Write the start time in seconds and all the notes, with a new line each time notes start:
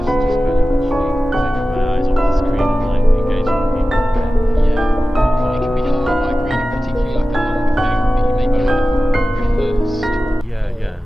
0.07 C#2 B4 F#5 B5
0.29 G#3
0.48 E4
0.70 C#4
0.91 D#4 C#5 G#5 C#6
1.13 C#4
1.32 B1 F#5 C#6 F#6
1.55 B3
1.76 F#4
1.98 C#4
2.16 D4 E5 B5 E6
2.39 C#4
2.59 A1 D5 A5 D6
2.81 B3
3.04 A4
3.25 C4
3.47 D4 E5 B5 E6
3.72 C4
3.91 G1 A5 E6 A6
4.15 A#3
4.35 A4
4.57 D4
4.77 E4 G5 D6 G6
4.98 D4
5.15 B1 D#5 A5 D#6
5.39 B3
5.61 F#4
5.85 C#4
6.06 D#4 F5 B5 F6
6.31 C#4
6.51 A#1 A#5 F6 A#6
6.72 C4
6.95 A#4
7.15 D4
7.35 E4 G#5 E6 G#6
7.55 D4
7.77 A1 F#5 C#6 F#6
8.01 B3
8.23 B4
8.45 C#4
8.68 D#4 G5 D#6 G6
8.94 C#4
9.14 G#1 C6 F#6 C7
9.39 A#3
9.58 G#4
9.80 D#4
10.03 F4 A#5 F6 A#6
10.26 D#4